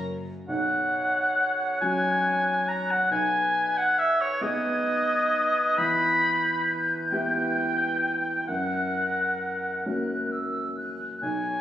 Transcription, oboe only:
0.48 1.77 F#5 medium
1.81 2.70 G#5 medium
2.68 2.92 A#5 medium
2.91 3.11 F#5 medium
3.12 3.79 G#5 medium
3.77 4.00 F#5 medium
3.99 4.22 E5 medium
4.21 4.44 C#5 medium
4.43 5.79 D#5 loud
5.78 6.84 B5 loud
7.11 8.44 G5 medium
8.48 9.82 F#5 medium
11.23 11.61 G#5 medium

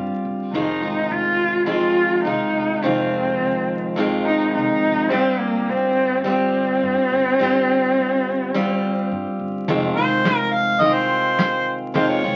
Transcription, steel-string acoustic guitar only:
0.00 0.54 G3 medium
0.00 0.54 C4 medium
0.00 0.55 F4 medium
0.00 0.54 G4 medium
0.54 0.83 F2 medium
0.54 0.83 D#3 medium
0.54 0.83 F3 medium
0.54 0.82 G#3 medium
0.54 0.82 C4 medium
0.54 0.80 F4 medium
0.82 1.66 D#3 soft
0.82 1.66 G#3 soft
0.82 1.67 C4 soft
0.82 1.67 F4 soft
1.66 2.25 F2 medium
1.66 2.24 D#3 medium
1.66 2.28 F3 medium
1.66 2.25 G#3 medium
1.66 2.26 C4 medium
1.66 2.26 F4 medium
2.25 2.82 D#3 soft
2.25 2.83 G#3 soft
2.25 2.85 C4 soft
2.25 2.85 F4 soft
2.83 3.95 F2 medium
2.83 3.96 D#3 medium
2.83 3.97 F3 medium
2.83 3.97 G#3 medium
2.83 3.98 C4 medium
2.83 3.99 F4 medium
3.96 5.11 F2 medium
3.96 5.10 D#3 medium
3.96 5.13 F3 medium
3.96 5.11 G#3 medium
3.96 5.11 C4 medium
3.96 5.13 F4 medium
5.10 6.23 G3 medium
5.10 6.25 C4 medium
5.10 6.27 F4 medium
5.10 6.26 G4 medium
6.24 7.38 G3 medium
6.24 7.41 C4 medium
6.24 7.42 F4 medium
6.24 7.40 G4 medium
7.39 8.53 G3 medium
7.39 8.54 C4 medium
7.39 8.55 G4 medium
7.43 8.55 F4 medium
8.54 9.68 G3 medium
8.54 9.68 C4 medium
8.54 9.68 F4 medium
8.54 9.69 G4 medium
9.68 9.96 F2 medium
9.68 9.96 D#3 medium
9.68 9.96 F3 medium
9.68 9.97 G#3 medium
9.68 9.97 C4 medium
9.68 9.96 F4 medium
9.97 10.79 D#3 soft
9.97 10.80 G#3 soft
9.97 10.84 C4 soft
9.97 10.83 F4 soft
10.80 11.94 D#3 soft
10.80 11.94 G#3 medium
10.80 11.95 C4 medium
10.85 11.96 F4 medium
11.94 12.23 F2 medium
11.94 12.24 D#3 medium
11.94 12.23 F3 medium
11.94 12.24 G#3 medium
11.94 12.23 C4 medium
11.94 12.23 F4 medium
12.24 12.35 D#3 soft
12.24 12.35 G#3 soft
12.24 12.35 C4 soft
12.24 12.35 F4 soft

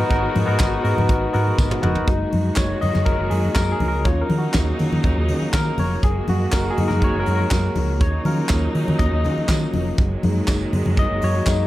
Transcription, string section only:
0.00 2.04 D#3 medium
0.00 2.05 G#3 medium
0.00 2.04 B3 medium
0.00 2.04 F#4 medium
2.08 4.04 D#3 medium
2.08 4.04 G#3 medium
2.08 11.67 A#3 medium
2.08 4.04 F#4 medium
4.06 6.02 C#3 medium
4.06 6.02 F#3 medium
4.06 6.02 D#4 medium
6.03 7.99 D#3 medium
6.03 7.99 G#3 medium
6.03 7.99 F#4 medium
8.01 9.97 C#3 medium
8.01 9.97 F#3 medium
8.01 9.97 D#4 medium
9.98 11.67 D#3 medium
9.98 11.67 F#3 medium
9.98 11.67 G#3 medium

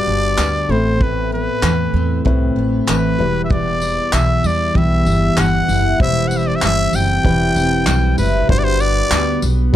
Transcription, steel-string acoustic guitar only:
0.00 0.76 G3 medium
0.00 0.38 B3 medium
0.07 0.76 D4 medium
0.38 1.04 B3 medium
0.69 1.00 A2 medium
1.01 2.24 A2 medium
1.32 2.55 B3 soft
1.63 2.86 E3 medium
1.94 3.25 C4 medium
2.25 3.19 A2 medium
2.56 3.81 B3 medium
2.87 4.12 E3 medium
3.19 3.49 E2 medium
3.50 4.74 E2 medium
3.81 5.05 B3 medium
4.13 5.37 E3 medium
4.44 6.63 G3 medium
4.75 6.06 E2 medium
5.06 6.06 B3 medium
5.38 6.00 E3 medium
5.69 8.18 E4 medium
6.00 7.24 E3 medium
6.32 7.55 C4 medium
6.63 6.93 G3 medium
6.94 7.87 G3 medium
7.25 8.49 E3 medium
7.56 8.56 C4 medium
7.87 8.49 G3 medium
8.18 8.56 E4 medium
8.49 9.73 G3 medium
9.12 9.43 B3 medium
9.43 9.75 B3 medium

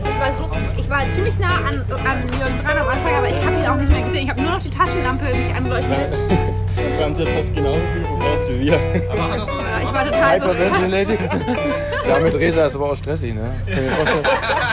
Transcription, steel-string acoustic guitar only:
0.05 0.28 A2 medium
0.05 0.28 C#3 medium
0.05 0.28 E3 medium
0.05 0.28 A3 medium
0.05 0.28 C#4 medium
0.05 0.28 G#4 medium
0.53 0.65 A2 medium
0.53 0.65 C#3 medium
0.53 0.65 E3 medium
0.53 0.65 A3 medium
0.53 0.65 C#4 medium
0.53 0.65 G#4 medium
1.01 1.24 A2 medium
1.01 1.24 C#3 medium
1.01 1.24 E3 medium
1.01 1.24 A3 medium
1.01 1.24 C#4 medium
1.01 1.24 G#4 medium
1.49 1.61 A2 medium
1.49 1.61 C#3 medium
1.49 1.61 E3 medium
1.49 1.61 A3 medium
1.49 1.61 C#4 medium
1.49 1.61 G#4 medium
1.97 2.20 A2 medium
1.97 2.20 C#3 soft
1.97 2.20 E3 medium
1.97 2.20 A3 medium
1.97 2.20 C#4 medium
1.97 2.20 G#4 medium
2.45 2.57 A2 medium
2.45 2.57 C#3 medium
2.45 2.57 E3 medium
2.45 2.57 A3 medium
2.45 2.57 C#4 medium
2.45 2.57 G#4 medium
2.93 3.16 A2 medium
2.93 3.16 D3 medium
2.93 3.16 F#3 medium
2.93 3.16 A3 medium
2.93 3.16 C#4 medium
2.93 3.16 F#4 medium
3.41 3.53 A2 medium
3.41 3.53 D3 medium
3.41 3.53 F#3 medium
3.41 3.53 A3 medium
3.41 3.53 C#4 medium
3.41 3.53 F#4 medium
3.89 4.12 B2 medium
3.89 4.12 F#3 medium
3.89 4.12 A3 medium
3.89 4.12 D#4 medium
3.89 4.12 F#4 medium
4.37 4.49 B2 medium
4.37 4.49 F#3 medium
4.37 4.49 A3 medium
4.37 4.49 D#4 medium
4.37 4.50 F#4 medium
4.85 5.08 C#3 medium
4.85 5.08 G#3 medium
4.85 5.08 B3 medium
4.85 5.08 F4 medium
4.85 5.08 G#4 medium
5.33 5.45 C#3 medium
5.33 5.45 G#3 medium
5.33 5.45 B3 medium
5.33 5.45 F4 medium
5.33 5.45 G#4 medium
5.81 6.04 F#2 medium
5.81 6.04 C#3 medium
5.81 6.04 E3 medium
5.81 6.04 A3 medium
5.81 6.04 C#4 medium
5.81 6.04 F#4 medium
6.29 6.41 F#2 medium
6.29 6.41 C#3 medium
6.29 6.41 E3 medium
6.29 6.41 A3 medium
6.29 6.41 C#4 medium
6.29 6.41 F#4 medium
6.77 7.00 D3 medium
6.77 7.00 F#3 medium
6.77 7.00 A3 medium
6.77 7.00 D4 medium
6.77 7.00 F#4 medium
6.77 7.00 B4 medium
7.25 7.37 D3 medium
7.25 7.37 F#3 medium
7.25 7.37 A3 medium
7.25 7.37 D4 medium
7.25 7.37 F#4 medium
7.25 7.37 B4 medium
7.73 7.95 E3 medium
7.73 7.96 G#3 medium
7.73 7.96 B3 medium
7.73 7.96 E4 medium
7.73 7.96 G#4 medium
8.20 8.32 E3 medium
8.20 8.33 G#3 medium
8.20 8.33 B3 medium
8.20 8.33 E4 medium
8.20 8.33 G#4 medium
8.68 8.91 E3 medium
8.68 8.91 G#3 medium
8.68 8.91 B3 medium
8.68 8.91 E4 medium
8.68 8.91 G#4 medium
9.16 9.28 E3 medium
9.16 9.28 G#3 medium
9.16 9.29 B3 medium
9.16 9.29 E4 medium
9.16 9.29 G#4 medium
9.64 9.87 A2 medium
9.64 9.87 C#3 medium
9.64 9.87 E3 medium
9.64 9.87 A3 medium
9.64 9.88 C#4 medium
9.64 9.88 F#4 medium
10.12 10.24 A2 medium
10.12 10.24 C#3 medium
10.12 10.24 E3 medium
10.12 10.25 A3 medium
10.12 10.25 C#4 medium
10.12 10.25 F#4 medium
10.60 10.83 B2 medium
10.60 10.83 F#3 medium
10.60 10.83 A3 medium
10.60 10.83 D#4 medium
10.60 10.83 F#4 medium
11.08 11.20 B2 medium
11.08 11.20 F#3 medium
11.08 11.20 A3 medium
11.08 11.21 D#4 medium
11.08 11.21 F#4 medium
11.56 11.79 E3 medium
11.56 11.79 B3 medium
11.56 11.79 D4 medium
11.56 11.79 G#4 medium
12.04 12.16 E3 medium
12.04 12.16 B3 medium
12.04 12.16 D4 medium
12.04 12.16 G#4 medium
12.52 12.62 A2 medium
12.52 12.62 C#3 medium
12.52 12.62 E3 medium
12.52 12.62 A3 medium
12.52 12.62 C#4 medium
12.52 12.62 G#4 medium

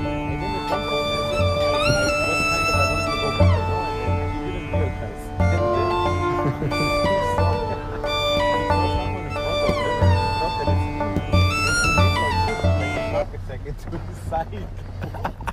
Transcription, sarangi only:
0.00 0.22 A4 medium
0.56 0.90 A4 medium
0.88 1.55 D5 medium
1.55 2.23 D5 medium
2.22 3.58 E5 medium
3.56 4.56 A4 medium
5.55 6.18 F4 medium
6.21 6.37 F4 medium
6.88 7.22 D5 medium
7.21 7.55 B4 medium
7.53 7.87 A4 soft
8.19 8.54 D5 medium
8.53 8.87 B4 medium
8.85 9.19 A4 soft
9.51 9.85 D5 medium
9.84 10.17 B4 medium

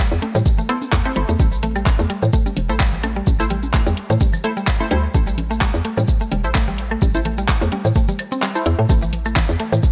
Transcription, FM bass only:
0.12 0.19 E2 loud
0.35 0.42 A2 medium
0.93 1.01 E2 medium
1.16 1.25 G1 medium
1.29 1.36 E2 medium
1.40 1.93 A1 loud
1.99 2.06 E2 loud
2.23 2.30 A2 medium
2.57 2.71 E1 medium
2.69 3.22 A1 loud
3.27 3.80 A1 loud
3.87 3.94 E2 loud
4.10 4.17 A2 medium
4.91 5.08 D2 loud
5.14 5.68 A1 loud
5.74 5.81 E2 loud
5.97 6.05 A2 medium
6.32 6.46 E1 medium
6.44 6.97 A1 loud
7.02 7.55 A1 loud
7.61 7.69 E2 loud
7.85 7.92 A2 medium
8.66 8.75 E2 loud
8.79 8.86 A2 loud
8.89 9.43 A1 loud
9.49 9.56 E2 loud
9.73 9.80 A2 medium

